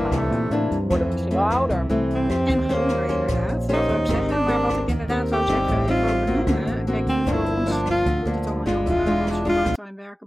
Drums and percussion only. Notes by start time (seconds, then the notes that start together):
0.12 kick, cross-stick, closed hi-hat
0.32 closed hi-hat
0.51 closed hi-hat
0.71 kick, closed hi-hat
0.90 kick, cross-stick, closed hi-hat
1.11 closed hi-hat
1.31 closed hi-hat
1.50 kick, cross-stick, closed hi-hat
1.70 kick, closed hi-hat
1.90 closed hi-hat
2.10 closed hi-hat
2.30 kick, cross-stick, closed hi-hat
2.50 kick, closed hi-hat
2.70 closed hi-hat
2.89 cross-stick, closed hi-hat
3.09 kick, closed hi-hat
3.28 kick, cross-stick, closed hi-hat
3.49 closed hi-hat
3.69 closed hi-hat
3.89 kick, closed hi-hat
4.09 kick, cross-stick, closed hi-hat
4.28 closed hi-hat
4.49 closed hi-hat
4.68 kick, cross-stick, closed hi-hat
4.88 kick, closed hi-hat
5.09 closed hi-hat
5.28 closed hi-hat
5.48 kick, cross-stick, closed hi-hat
5.68 kick, closed hi-hat
5.88 closed hi-hat
6.07 cross-stick, closed hi-hat
6.27 kick, closed hi-hat
6.47 kick, cross-stick, closed hi-hat
6.67 closed hi-hat
6.87 closed hi-hat
7.07 kick, closed hi-hat
7.27 kick, cross-stick, closed hi-hat
7.46 closed hi-hat
7.66 closed hi-hat
7.86 kick, cross-stick, closed hi-hat
8.06 kick, closed hi-hat
8.26 closed hi-hat
8.47 closed hi-hat
8.66 kick, cross-stick, closed hi-hat
8.86 kick, closed hi-hat
9.07 closed hi-hat
9.27 cross-stick, closed hi-hat
9.46 kick, closed hi-hat
9.66 kick, cross-stick, closed hi-hat